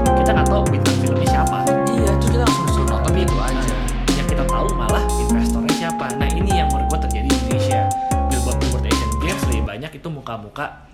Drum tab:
HH |x-x-x-x-x-x-x-x-|x-x-x-x-x-x-x-x-|x-x-x-x-x-x-x-x-|x-o-x-x-x-x-x-x-|
SD |--------o-------|--------o-------|--------o-------|--------o-------|

HH |x-x-x-x-x-x-x-x-|x-o-x-x-x-x-x-x-|
SD |--------o-------|-----o--o-------|